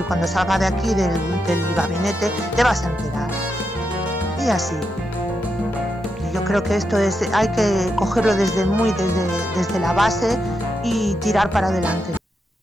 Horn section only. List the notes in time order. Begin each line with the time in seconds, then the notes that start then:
0.09 F#4 A#4
0.39 F#4 A#4
1.15 E4 G4
1.46 G4 A#4
1.78 G4 A#4
1.93 F4 A4
2.08 F4 A4
2.23 F#4 A#4
2.39 F4 A4
2.54 F4 A4
3.30 A#4 C#5
3.50 A4 C5
3.75 F#4 A#4
4.04 F#4 A#4
4.36 C4 F4
8.19 A#4 C#5
8.39 A4 C5
8.70 A#4 D#5
8.95 A#4 C#5
9.26 A4 C5
9.56 F4 A4
11.84 D#4 F4 A4
12.13 D#4 F4 A4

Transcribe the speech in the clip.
Y cuando salga de aquí, del, gabinete, te vas a enterar. Y así. Yo creo que esto es, hay que cogerlo desde muy, desde, desde la base y tirar para adelante.